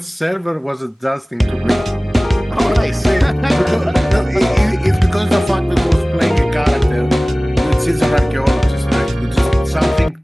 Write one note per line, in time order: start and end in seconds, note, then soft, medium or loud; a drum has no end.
1.40 1.79 F1 medium
1.40 3.19 F3 medium
1.40 3.20 G#3 medium
1.40 3.19 D#4 medium
1.40 3.19 G4 medium
1.40 kick loud
1.40 closed hi-hat medium
1.69 1.76 F4 medium
1.69 1.76 G4 medium
1.69 1.76 G#4 medium
1.69 1.76 D#5 medium
1.69 snare loud
1.69 closed hi-hat soft
1.77 1.92 F4 medium
1.77 1.93 G4 medium
1.77 1.93 G#4 medium
1.77 1.93 D#5 medium
1.86 2.11 G1 medium
1.86 closed hi-hat medium
2.14 2.29 G#1 medium
2.14 2.21 F4 medium
2.14 2.21 G4 medium
2.14 2.21 G#4 medium
2.14 2.22 D#5 medium
2.14 kick medium
2.14 snare loud
2.14 closed hi-hat medium
2.22 2.37 F4 medium
2.22 2.38 G4 medium
2.22 2.38 G#4 medium
2.22 2.38 A#4 medium
2.31 2.56 G1 medium
2.31 kick loud
2.31 closed hi-hat medium
2.59 2.73 G#1 medium
2.59 2.65 F4 medium
2.59 2.66 G4 medium
2.59 2.66 G#4 medium
2.59 2.66 F5 medium
2.59 snare medium
2.59 closed hi-hat medium
2.67 2.82 F4 medium
2.67 2.82 G4 medium
2.67 2.83 G#4 medium
2.67 2.83 D#5 medium
2.75 3.01 A#1 medium
2.75 kick medium
2.75 closed hi-hat medium
3.04 3.19 C2 medium
3.04 3.17 F4 medium
3.04 3.17 G4 medium
3.04 3.17 G#4 medium
3.04 3.18 D#5 medium
3.04 kick medium
3.04 snare loud
3.04 closed hi-hat medium
3.21 3.60 D2 medium
3.21 3.92 D3 medium
3.21 5.00 D3 medium
3.21 5.00 A#3 medium
3.21 5.00 C4 medium
3.21 5.00 F#4 medium
3.21 kick loud
3.21 closed hi-hat medium
3.50 3.56 F#4 medium
3.50 3.56 A#4 medium
3.50 3.56 C5 medium
3.50 3.57 D5 medium
3.50 snare loud
3.50 closed hi-hat medium
3.57 3.72 F#4 medium
3.57 3.72 A#4 medium
3.57 3.73 C5 medium
3.57 3.73 D5 medium
3.66 3.91 E2 medium
3.66 closed hi-hat medium
3.94 4.10 D2 medium
3.94 4.01 F#4 medium
3.94 4.01 A#4 medium
3.94 4.01 C5 medium
3.94 4.01 D5 medium
3.94 kick medium
3.94 snare loud
3.94 closed hi-hat medium
4.02 4.17 F#4 medium
4.02 4.17 A#4 medium
4.02 4.18 C5 medium
4.02 4.18 D5 medium
4.11 4.37 C2 medium
4.11 kick loud
4.11 closed hi-hat medium
4.40 4.55 A#1 medium
4.40 4.46 F#4 medium
4.40 4.47 A#4 medium
4.40 4.47 C5 medium
4.40 4.47 E5 medium
4.40 snare medium
4.40 closed hi-hat medium
4.48 4.63 F#4 medium
4.48 4.63 A#4 medium
4.48 4.63 C5 medium
4.48 4.64 D5 medium
4.57 4.82 C2 medium
4.57 4.85 G#5 medium
4.57 kick medium
4.57 snare soft
4.85 4.99 D2 medium
4.85 5.29 F#5 medium
4.85 mid tom medium
4.94 floor tom medium
5.01 5.40 F2 medium
5.01 6.80 F3 medium
5.01 6.80 G#3 medium
5.01 6.80 D#4 medium
5.01 6.81 G4 medium
5.01 kick loud
5.01 closed hi-hat medium
5.31 5.43 F4 medium
5.31 5.43 G4 medium
5.31 5.43 G#4 medium
5.31 5.43 D#5 medium
5.31 snare loud
5.31 closed hi-hat medium
5.47 5.85 C2 medium
5.47 5.90 F4 medium
5.47 closed hi-hat medium
5.75 5.82 F4 medium
5.75 5.82 G4 medium
5.75 5.82 G#4 medium
5.75 5.82 F5 medium
5.75 kick medium
5.75 snare loud
5.75 closed hi-hat medium
5.84 5.98 F4 medium
5.84 5.99 G4 medium
5.84 5.99 G#4 medium
5.84 5.99 C5 medium
5.92 6.17 D#2 medium
5.92 6.30 C5 medium
5.92 kick loud
5.92 closed hi-hat medium
6.21 6.35 G2 medium
6.21 6.27 F4 medium
6.21 6.27 G4 medium
6.21 6.27 G#4 medium
6.21 6.28 D#5 medium
6.21 snare medium
6.21 closed hi-hat medium
6.29 6.43 F4 medium
6.29 6.43 G4 medium
6.29 6.44 G#4 medium
6.29 6.66 A#4 medium
6.29 6.44 F5 medium
6.37 6.62 A#1 medium
6.37 kick medium
6.37 closed hi-hat medium
6.66 6.80 C2 medium
6.66 6.72 F4 medium
6.66 6.72 G4 medium
6.66 6.83 G#4 medium
6.66 6.72 G#4 medium
6.66 6.73 F5 medium
6.66 kick medium
6.66 snare loud
6.66 closed hi-hat medium
6.74 6.82 F4 medium
6.74 6.82 G4 medium
6.74 6.82 G#4 medium
6.74 6.83 A#4 medium
6.82 7.21 D2 medium
6.82 7.53 D3 medium
6.82 8.61 D3 medium
6.82 10.08 A#3 medium
6.82 8.61 C4 medium
6.82 8.13 F#4 medium
6.82 8.61 F#4 medium
6.82 kick loud
6.82 closed hi-hat medium
7.11 7.23 D4 medium
7.11 7.23 F#4 medium
7.11 7.23 A#4 medium
7.11 7.24 C5 medium
7.11 snare loud
7.11 closed hi-hat medium
7.27 7.66 C2 medium
7.27 closed hi-hat medium
7.57 7.62 D4 medium
7.57 7.63 F#4 medium
7.57 7.63 A#4 medium
7.57 7.63 C5 medium
7.57 kick medium
7.57 snare loud
7.57 closed hi-hat medium
7.65 7.79 D4 medium
7.65 7.79 F#4 medium
7.65 7.79 A#4 medium
7.65 7.80 C5 medium
7.72 7.97 A#1 medium
7.72 kick loud
7.72 closed hi-hat medium
8.01 8.15 A1 medium
8.01 8.07 D4 medium
8.01 8.07 F#4 medium
8.01 8.07 A#4 medium
8.01 8.08 D5 medium
8.01 snare medium
8.01 closed hi-hat medium
8.10 8.24 D4 medium
8.10 8.24 F#4 medium
8.10 8.25 A#4 medium
8.10 8.25 D5 medium
8.17 8.43 A1 medium
8.17 kick medium
8.17 closed hi-hat medium
8.46 8.60 B1 medium
8.46 8.53 D4 medium
8.46 8.53 F#4 medium
8.46 8.53 A#4 medium
8.46 8.53 C5 medium
8.46 kick medium
8.46 snare loud
8.46 closed hi-hat medium
8.55 8.63 D4 medium
8.55 8.63 F#4 medium
8.55 8.64 A#4 medium
8.55 8.64 D5 medium
8.62 9.01 C#2 medium
8.62 9.33 C#3 medium
8.62 10.08 F3 medium
8.62 10.08 G4 medium
8.62 10.08 C#5 medium
8.62 kick loud
8.62 closed hi-hat medium
8.92 9.03 F4 medium
8.92 9.03 G4 medium
8.92 9.04 A#4 medium
8.92 9.04 C#5 medium
8.92 snare loud
8.92 closed hi-hat medium
9.08 9.33 A#1 medium
9.08 closed hi-hat medium
9.36 9.51 C2 medium
9.36 9.42 F4 medium
9.36 9.43 G4 medium
9.36 9.43 A#4 medium
9.36 9.43 C#5 medium
9.36 kick medium
9.36 snare loud
9.36 closed hi-hat medium
9.45 9.59 F4 medium
9.45 9.59 G4 medium
9.45 9.60 A#4 medium
9.45 9.60 C#5 medium
9.53 9.91 C#2 medium
9.53 kick loud
9.53 closed hi-hat medium
9.81 9.88 F4 medium
9.81 9.88 G4 medium
9.81 9.88 A#4 medium
9.81 9.88 D#5 medium
9.81 snare medium
9.81 closed hi-hat medium
9.90 10.04 F4 medium
9.90 10.04 G4 medium
9.90 10.05 A#4 medium
9.90 10.05 D#5 medium
9.97 10.08 G#1 medium
9.97 kick medium
9.97 closed hi-hat medium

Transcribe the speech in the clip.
server was adjusting to me. Oh, nice. Because no, i- i- it's because the fact that I was playing a character which is an archaeologist, right? Which is something